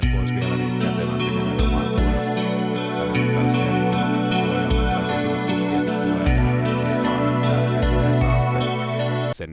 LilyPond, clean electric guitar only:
\new Staff \with { instrumentName = "Clean electric guitar" } { \time 4/4 \key b \minor \tempo 4 = 77 b,8 fis8 a8 fis8 a8 d'8 fis8 a8 | b,8 fis8 a8 fis8 a8 d'8 fis8 a8 | b,8 a8 d'8 a8 d'8 fis'8 a8 d'8 | }